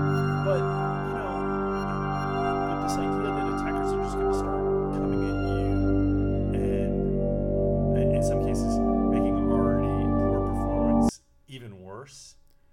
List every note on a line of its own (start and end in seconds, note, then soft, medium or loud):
0.00 4.36 G1 medium
0.00 4.36 G2 medium
0.00 4.37 G2 medium
0.00 11.09 G4 medium
0.00 4.38 F5 medium
0.00 5.91 G5 medium
4.37 11.09 G1 medium
4.37 11.09 G2 medium
4.37 11.09 A#3 medium
6.71 11.09 D5 medium